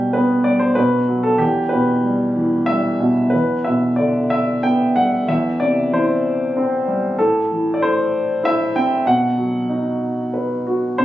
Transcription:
0.00 0.74 B2 medium
0.00 0.45 G3 soft
0.00 0.16 G4 medium
0.13 0.75 B3 medium
0.13 0.46 B4 medium
0.44 0.76 G3 soft
0.44 0.61 D5 medium
0.59 0.75 C5 medium
0.75 1.37 B2 medium
0.75 1.24 B4 medium
1.08 1.39 F#3 soft
1.23 1.40 A4 medium
1.38 3.29 E2 medium
1.38 1.72 G4 medium
1.69 2.97 B2 soft
1.69 2.69 B4 medium
2.04 2.67 G3 medium
2.36 3.31 E3 soft
2.66 3.32 G3 medium
2.66 3.12 E5 medium
3.00 3.32 B2 soft
3.30 5.25 E2 soft
3.30 3.66 B4 medium
3.64 4.93 B2 soft
3.64 3.99 E5 medium
3.96 5.24 D3 soft
3.96 4.32 D5 medium
4.30 4.65 E5 medium
4.63 5.26 B3 soft
4.63 4.97 G5 medium
4.96 5.28 G3 soft
4.96 5.29 F#5 medium
5.28 7.15 E2 medium
5.28 5.62 E5 medium
5.60 6.84 C3 soft
5.60 5.93 D5 medium
5.92 7.15 E3 soft
5.92 6.84 C5 medium
6.57 7.18 C4 soft
6.87 7.18 G3 soft
7.19 9.02 A2 medium
7.19 7.77 A4 medium
7.52 8.71 E3 soft
7.74 7.81 D5 medium
7.82 9.02 A3 soft
7.82 8.46 C5 medium
8.44 9.04 E4 medium
8.44 8.76 E5 medium
8.76 9.06 C4 soft
8.76 9.07 G5 medium
9.05 10.94 B2 medium
9.05 10.62 F#5 medium
9.38 10.62 F#3 soft
9.69 10.95 D#4 soft
10.34 10.97 B4 soft
10.67 10.98 F#4 soft
10.98 11.05 C3 medium
10.98 11.05 C5 medium

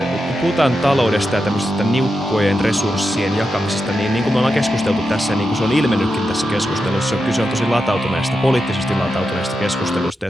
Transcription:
0.00 0.13 F2 medium
0.00 0.15 C3 medium
0.00 0.16 F3 medium
0.14 0.71 F2 medium
0.14 0.34 C3 medium
0.14 0.31 F3 medium
0.33 0.72 C3 medium
0.33 0.69 F3 medium
0.70 0.89 C3 medium
0.70 0.87 F3 medium
0.89 1.25 G2 medium
0.89 1.26 D3 medium
0.89 1.28 G3 medium
1.26 1.62 G2 medium
1.26 1.47 D3 medium
1.26 1.44 G3 medium
1.45 1.64 D3 medium
1.45 1.65 G3 medium
1.63 2.00 G2 medium
1.63 2.02 D3 medium
1.63 2.03 G3 medium
2.01 2.58 G2 medium
2.01 2.23 D3 medium
2.01 2.19 G3 medium
2.20 2.59 D3 medium
2.20 2.57 G3 medium
2.58 2.77 D3 soft
2.58 2.78 G3 medium
2.76 3.11 G2 medium
2.76 2.96 D3 medium
2.76 2.93 G3 medium
2.94 3.13 D3 medium
2.94 3.15 G3 medium
3.12 3.69 G2 medium
3.12 3.33 D3 medium
3.12 3.30 G3 medium
3.31 3.68 D3 medium
3.31 3.65 G3 medium
3.66 3.86 D3 medium
3.66 3.84 G3 medium
3.85 4.21 D2 medium
3.85 4.23 A2 medium
3.85 4.24 D3 medium
4.23 4.59 D2 medium
4.23 4.44 A2 medium
4.23 4.41 D3 medium
4.42 4.61 A2 medium
4.42 4.62 D3 medium
4.60 4.95 D2 medium
4.60 4.97 A2 medium
4.60 4.99 D3 medium
4.97 5.53 D2 medium
4.97 5.17 A2 medium
4.97 5.15 D3 medium
5.16 5.55 A2 medium
5.16 5.51 D3 medium
5.53 5.71 A2 medium
5.53 5.73 D3 medium
5.71 6.06 D2 medium
5.71 5.91 A2 medium
5.71 5.89 D3 medium
5.90 6.08 A2 medium
5.90 6.09 D3 medium
6.08 6.65 D2 medium
6.08 6.29 A2 medium
6.08 6.26 D3 medium
6.28 6.65 A2 medium
6.28 6.62 D3 medium
6.63 6.82 A2 medium
6.63 6.81 D3 medium
6.82 7.19 C3 medium
6.82 7.21 G3 medium
6.82 7.23 C4 medium
7.20 7.56 C3 medium
7.20 7.41 G3 medium
7.20 7.38 C4 medium
7.38 7.58 G3 medium
7.38 7.59 C4 medium
7.57 7.93 C3 medium
7.57 7.96 G3 medium
7.57 7.97 C4 medium
7.94 8.51 C3 medium
7.94 8.17 G3 medium
7.94 8.14 C4 medium
8.14 8.55 G3 medium
8.14 8.52 C4 medium
8.53 8.70 G3 soft
8.53 8.72 C4 medium
8.69 9.05 C3 medium
8.69 8.91 G3 medium
8.69 8.88 C4 medium
8.88 9.08 G3 medium
8.88 9.09 C4 medium
9.07 9.62 C3 medium
9.07 9.29 G3 medium
9.07 9.26 C4 loud
9.26 9.64 G3 medium
9.26 9.62 C4 medium
9.63 9.82 G3 medium
9.63 9.83 C4 medium
9.81 10.10 F2 medium
9.81 10.10 C3 medium
9.81 10.10 F3 medium

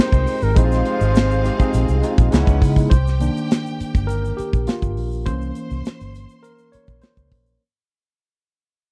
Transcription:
0.00 0.23 D#3 medium
0.00 0.23 G3 medium
0.00 0.54 G#3 loud
0.00 0.23 C4 medium
0.00 0.56 C4 medium
0.00 0.53 D#4 medium
0.00 0.57 D#4 medium
0.00 0.58 F4 medium
0.00 0.23 G4 medium
0.00 0.58 G4 loud
0.00 0.59 G#4 medium
0.00 0.31 A#4 medium
0.00 0.45 C5 loud
0.00 0.53 C5 medium
0.00 0.53 G5 medium
0.12 0.25 C2 medium
0.12 kick medium
0.12 shaker medium
0.27 open hi-hat medium
0.27 shaker medium
0.42 0.54 G#1 medium
0.42 0.59 A#4 medium
0.42 shaker medium
0.54 0.80 A#1 loud
0.54 2.01 C3 medium
0.54 2.00 F3 medium
0.54 1.14 G#3 loud
0.54 2.01 G#3 medium
0.54 1.14 C4 medium
0.54 2.29 C4 medium
0.54 1.15 D#4 loud
0.54 0.64 E4 medium
0.54 2.00 F4 medium
0.54 2.29 G#4 medium
0.54 2.33 C5 loud
0.54 2.29 F5 loud
0.54 kick loud
0.54 closed hi-hat medium
0.54 shaker medium
0.65 1.19 F4 loud
0.72 snare soft
0.72 shaker soft
0.85 closed hi-hat medium
1.01 1.48 G#1 medium
1.01 shaker soft
1.15 snare loud
1.15 closed hi-hat medium
1.15 shaker medium
1.31 shaker soft
1.42 1.53 G#3 medium
1.42 1.53 C4 medium
1.42 1.54 D#4 medium
1.42 1.55 G4 medium
1.42 closed hi-hat medium
1.42 shaker soft
1.57 1.87 G#3 medium
1.57 1.88 C4 medium
1.57 1.89 D#4 medium
1.57 1.89 G#4 loud
1.57 kick medium
1.57 shaker medium
1.74 1.86 A#1 loud
1.74 closed hi-hat medium
1.74 shaker medium
1.88 2.01 C2 medium
1.88 shaker soft
2.01 2.29 G#3 medium
2.01 2.32 C4 medium
2.01 2.32 D#4 medium
2.01 2.33 F4 medium
2.01 closed hi-hat medium
2.01 shaker medium
2.18 2.30 A#1 medium
2.18 kick medium
2.18 shaker medium
2.31 2.45 C#2 loud
2.31 2.61 G#2 medium
2.31 2.61 C#3 medium
2.31 2.61 E3 medium
2.31 2.79 G#3 medium
2.31 2.79 B3 medium
2.31 2.61 C#4 medium
2.31 2.90 C#4 medium
2.31 2.80 D#4 medium
2.31 2.80 E4 medium
2.31 2.90 B4 medium
2.31 2.90 F#5 medium
2.31 snare loud
2.31 closed hi-hat medium
2.31 shaker medium
2.47 2.59 C#2 medium
2.47 kick loud
2.47 shaker medium
2.62 2.86 C#3 loud
2.62 kick loud
2.62 open hi-hat medium
2.62 shaker soft
2.76 kick medium
2.76 shaker soft
2.90 3.27 C2 loud
2.90 4.93 G4 medium
2.90 4.04 C5 medium
2.90 4.93 G5 loud
2.90 kick loud
2.90 closed hi-hat medium
2.90 shaker medium
3.07 snare soft
3.07 shaker soft
3.20 4.04 D#3 medium
3.20 4.05 A#3 soft
3.20 4.05 D4 medium
3.20 closed hi-hat medium
3.20 shaker medium
3.37 shaker soft
3.51 snare loud
3.51 closed hi-hat loud
3.51 shaker medium
3.66 shaker soft
3.80 muted fingered electric bass stroke soft
3.80 closed hi-hat medium
3.80 shaker soft
3.95 4.30 G1 medium
3.95 kick loud
3.95 shaker soft
4.07 4.35 A#4 medium
4.07 closed hi-hat medium
4.07 shaker medium
4.25 shaker soft
4.37 4.65 G4 medium
4.37 muted fingered electric bass stroke soft
4.37 closed hi-hat medium
4.37 shaker soft
4.53 4.65 A#1 medium
4.53 kick medium
4.53 shaker soft
4.67 5.09 F4 medium
4.67 snare loud
4.67 closed hi-hat medium
4.67 shaker medium
4.82 4.98 G1 medium
4.82 kick medium
4.82 shaker soft
4.97 5.27 A#1 loud
4.97 open hi-hat medium
5.12 shaker soft
5.26 5.50 C2 loud
5.26 7.57 E3 medium
5.26 7.58 A#3 medium
5.26 7.58 C#4 medium
5.26 6.47 C5 loud
5.26 7.28 C5 loud
5.26 7.28 C6 loud
5.26 kick loud
5.26 closed hi-hat medium
5.26 shaker medium
5.42 shaker soft
5.55 closed hi-hat medium
5.55 shaker medium
5.71 5.83 C2 medium
5.71 shaker soft
5.85 snare loud
5.85 closed hi-hat medium
5.85 shaker medium
6.00 6.24 G1 medium
6.00 closed hi-hat soft
6.00 shaker soft
6.15 closed hi-hat medium
6.15 shaker soft
6.29 shaker soft
6.43 6.56 A#4 medium
6.43 closed hi-hat medium
6.43 shaker medium
6.58 shaker soft
6.72 7.00 C#5 medium
6.72 muted fingered electric bass stroke soft
6.72 closed hi-hat medium
6.72 shaker soft
6.87 7.00 A#1 medium
6.87 kick medium
6.87 shaker soft
7.02 7.43 C5 medium
7.02 snare loud
7.02 closed hi-hat medium
7.02 shaker medium
7.17 7.32 C#2 medium
7.17 kick medium
7.17 shaker soft
7.32 7.56 A#1 medium
7.32 kick loud
7.32 open hi-hat medium
7.46 shaker soft

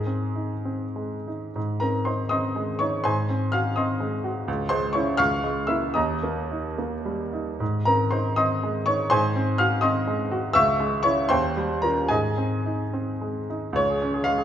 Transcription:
0.00 1.50 G#2 soft
0.00 1.26 G#4 medium
0.07 0.54 C4 soft
0.36 0.84 D#4 soft
0.65 1.15 C4 soft
0.96 1.45 G#3 soft
1.28 1.56 D#4 soft
1.56 3.00 G#2 soft
1.80 2.22 C4 soft
1.80 2.05 A#4 medium
1.80 2.06 A#5 medium
2.05 2.46 D#4 soft
2.05 2.29 C5 soft
2.05 2.29 C6 medium
2.29 2.70 C4 soft
2.29 2.76 D#5 medium
2.29 2.76 C6 medium
2.29 2.79 D#6 medium
2.56 2.95 G#3 soft
2.79 3.05 D#4 soft
2.79 3.03 C#5 medium
2.79 3.04 C#6 medium
3.04 4.44 G#2 medium
3.04 3.50 C5 medium
3.04 3.50 G#5 medium
3.04 3.53 C6 medium
3.30 3.68 C4 soft
3.52 3.91 F#4 soft
3.52 3.75 F5 medium
3.52 3.76 F6 medium
3.76 4.15 C4 soft
3.76 4.43 D#5 soft
3.76 4.43 C6 medium
3.76 4.47 D#6 medium
4.00 4.38 G#3 soft
4.24 4.47 F#4 soft
4.48 5.17 C#2 medium
4.69 5.10 G#3 medium
4.69 4.93 C5 medium
4.69 4.94 C6 medium
4.93 5.17 C#4 soft
4.93 5.17 E4 soft
4.93 5.17 C#5 medium
4.93 5.17 C#6 medium
5.17 5.94 C#2 medium
5.17 5.65 F5 medium
5.17 5.65 C#6 medium
5.17 5.68 F6 loud
5.44 5.85 G#3 soft
5.67 5.93 A#3 soft
5.67 5.93 E4 soft
5.67 5.93 E5 medium
5.67 5.95 E6 medium
5.94 7.56 D#2 medium
5.94 6.73 D#5 medium
5.94 6.73 A#5 medium
5.94 6.77 D#6 medium
6.23 6.67 A#3 soft
6.51 6.94 D#4 soft
6.78 7.22 A#3 soft
7.05 7.50 G3 soft
7.33 7.61 D#4 soft
7.60 9.08 G#2 medium
7.85 8.29 C4 soft
7.85 8.11 A#4 medium
7.85 8.12 A#5 medium
8.11 8.53 D#4 soft
8.11 8.36 C5 soft
8.11 8.36 C6 medium
8.36 8.78 C4 soft
8.36 8.84 D#5 medium
8.36 8.84 C6 medium
8.36 8.87 D#6 medium
8.63 9.02 G#3 soft
8.86 9.12 D#4 soft
8.86 9.10 C#5 medium
8.86 9.11 C#6 medium
9.10 10.50 G#2 medium
9.10 9.55 C5 medium
9.10 9.55 G#5 medium
9.10 9.58 C6 medium
9.36 9.73 C4 medium
9.58 9.97 F#4 medium
9.58 9.81 F5 medium
9.58 9.82 F6 medium
9.81 10.21 C4 medium
9.81 10.51 D#5 medium
9.81 10.50 C6 medium
9.81 10.54 D#6 medium
10.07 10.45 G#3 soft
10.31 10.55 F#4 medium
10.53 11.28 C#2 medium
10.53 11.01 E5 medium
10.53 11.01 C#6 medium
10.53 11.04 E6 loud
10.80 11.20 G#3 medium
11.03 11.28 C#4 soft
11.03 11.28 E4 medium
11.03 11.28 C#5 medium
11.03 11.29 C#6 medium
11.29 12.09 D#2 medium
11.29 11.80 C5 medium
11.29 11.80 G5 medium
11.29 11.83 C6 medium
11.57 12.00 G3 soft
11.82 12.08 C#4 soft
11.82 12.08 F4 soft
11.82 12.09 A#4 medium
11.82 12.10 A#5 medium
12.08 13.72 G#2 medium
12.08 13.45 G#4 medium
12.08 13.45 D#5 medium
12.08 13.48 G#5 medium
12.38 12.82 C4 soft
12.66 13.10 D#4 soft
12.93 13.38 C4 soft
13.21 13.66 G#3 soft
13.50 13.76 D#4 soft
13.73 14.44 C#2 medium
13.73 14.25 C#5 medium
13.90 14.09 G#4 soft
14.02 14.21 C#4 medium
14.14 14.33 G#4 soft
14.24 14.44 G#3 soft
14.24 14.44 F5 medium
14.38 14.44 G#4 medium

